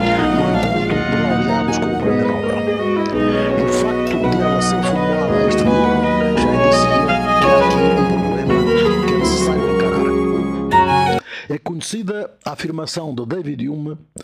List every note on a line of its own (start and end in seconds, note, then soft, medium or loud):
0.00 0.18 A#1 soft
0.00 0.21 G#3 soft
0.00 0.19 F4 medium
0.00 0.17 F4 soft
0.00 0.17 A#4 soft
0.00 0.20 F5 medium
0.00 0.20 F5 soft
0.17 0.54 B1 soft
0.17 0.57 F#3 soft
0.17 0.43 D#4 medium
0.17 0.54 D#5 soft
0.17 0.55 F#5 soft
0.37 0.53 D#4 soft
0.37 0.53 F#4 soft
0.42 0.53 C#4 medium
0.53 0.91 A#1 soft
0.53 0.95 G#3 soft
0.53 0.61 D4 soft
0.53 0.93 F5 soft
0.53 0.92 F5 soft
0.74 0.91 F4 soft
0.74 0.91 G#4 soft
0.80 0.91 F4 soft
0.91 2.02 D#2 soft
0.91 1.88 F#3 soft
0.91 1.31 F4 medium
0.91 1.26 D#5 soft
0.91 1.85 F#5 soft
1.11 1.42 A#2 soft
1.29 1.87 D#4 soft
1.29 1.61 D#4 soft
1.29 1.37 F#5 soft
1.48 1.79 A#3 soft
1.48 1.56 A#5 soft
1.68 1.98 F#4 soft
1.68 1.76 G#5 soft
1.87 2.06 A#3 soft
1.93 2.05 F#5 soft
2.03 3.10 G#2 soft
2.03 3.10 B3 soft
2.03 2.40 B3 soft
2.03 3.11 D#4 soft
2.03 3.11 G#4 soft
2.03 2.13 G#4 medium
2.03 3.10 D#5 soft
2.24 2.31 B4 medium
2.42 2.80 A#3 soft
2.42 2.50 A#4 medium
2.67 2.71 G#4 medium
2.78 3.14 G#3 soft
2.78 2.98 F#4 medium
2.96 3.14 E4 medium
3.12 4.18 B1 soft
3.12 3.52 G#3 soft
3.12 4.19 B3 soft
3.12 4.19 D#4 soft
3.12 3.32 D#4 medium
3.12 4.19 G#4 soft
3.12 3.52 D#5 soft
3.32 3.52 C#4 soft
3.50 3.69 C#4 soft
3.50 4.05 F#4 medium
3.50 3.86 C#5 soft
3.68 3.85 B3 soft
3.86 4.23 B3 soft
3.86 4.07 D#5 soft
4.05 4.26 E5 soft
4.20 5.26 B1 soft
4.20 5.30 F#3 soft
4.20 5.26 B3 soft
4.20 5.26 D#4 soft
4.20 5.27 F#4 soft
4.20 4.30 B4 medium
4.20 4.58 F#5 soft
4.41 4.58 D#5 medium
4.59 4.67 D#5 medium
4.59 4.97 F#5 soft
4.83 4.87 C#5 medium
4.94 5.13 B4 medium
4.94 5.30 D#5 soft
5.12 5.29 A#4 medium
5.28 5.63 D#2 soft
5.28 6.04 G#3 soft
5.28 5.63 B3 soft
5.28 5.64 D#4 soft
5.28 5.64 F#4 soft
5.28 5.50 G#4 medium
5.28 5.68 D#5 soft
5.48 5.66 F#4 medium
5.64 6.34 D#2 soft
5.64 6.34 B3 soft
5.64 6.34 D#4 soft
5.64 6.35 F#4 soft
5.64 6.01 B4 medium
5.64 5.85 G#5 soft
5.84 6.05 F#5 soft
6.02 6.37 F#3 soft
6.02 6.22 B4 medium
6.02 6.38 D#5 soft
6.20 6.39 A#4 medium
6.36 7.39 B1 soft
6.36 7.39 F#3 medium
6.36 7.39 G#3 soft
6.36 7.39 D#4 soft
6.36 7.40 F#4 soft
6.36 6.54 B4 medium
6.36 8.46 G#5 medium
6.55 6.74 C#5 medium
6.73 6.90 D#5 medium
6.90 6.97 D#5 medium
7.08 7.15 F5 medium
7.25 7.45 D#5 medium
7.40 8.45 C#2 soft
7.40 8.45 F3 medium
7.40 8.45 G#3 soft
7.40 8.45 C#4 soft
7.40 8.46 F4 soft
7.40 7.60 C#5 medium
7.61 7.68 B4 medium
7.78 7.95 A#4 medium
7.97 8.04 G#4 medium
8.47 9.18 D#2 soft
8.47 9.18 F#3 soft
8.47 10.30 F#3 medium
8.47 9.18 B3 soft
8.47 9.18 F#4 soft
8.47 8.56 F#4 medium
8.47 9.17 B5 medium
8.67 8.87 A#4 medium
8.85 9.04 G#4 medium
9.03 9.21 F#4 medium
9.19 9.56 D2 soft
9.19 9.56 F#3 soft
9.19 9.56 C4 soft
9.19 9.29 E4 medium
9.19 9.57 F#4 soft
9.19 9.56 C6 soft
9.41 9.48 F#4 medium
9.57 9.94 C#2 soft
9.57 9.94 F#3 soft
9.57 9.95 C#4 soft
9.57 9.95 F#4 soft
9.57 9.98 A#4 medium
9.57 10.49 C#6 soft
9.95 10.31 C#2 soft
9.95 10.32 F#3 soft
9.95 10.32 C#4 soft
9.95 10.33 F#4 soft
9.95 10.53 G#4 soft
10.32 10.69 C#2 soft
10.32 10.52 F3 soft
10.32 10.70 G#3 soft
10.32 10.70 C#4 soft
10.32 10.70 F4 soft
10.71 11.19 F#2 soft
10.71 11.05 C#4 soft
10.71 11.05 F#4 soft
10.71 10.79 A#5 medium
10.89 11.19 C#3 soft
10.89 11.08 G#5 medium
11.07 11.19 A#3 soft
11.07 11.19 C#4 soft
11.07 11.19 F#4 soft
11.07 11.19 A#4 medium
11.07 11.19 F#5 medium